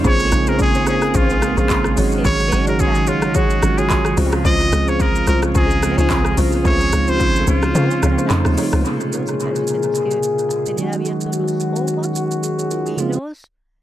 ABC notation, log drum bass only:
X:1
M:4/4
L:1/16
Q:"Swing 16ths" 1/4=109
K:Bbm
V:1 name="Log drum bass" clef=bass
B,,,2 B,,,4 A,,,2 B,,,3 B,,,3 A,,,2 | A,,,2 A,,,4 B,,,3 z A,,,4 D,,2 | D,,2 D,,4 C,,2 D,,3 D,,3 C,,2 | D,,2 D,,4 D,,2 D, z D,, z F,, E,, z D,, |
z16 | z16 |]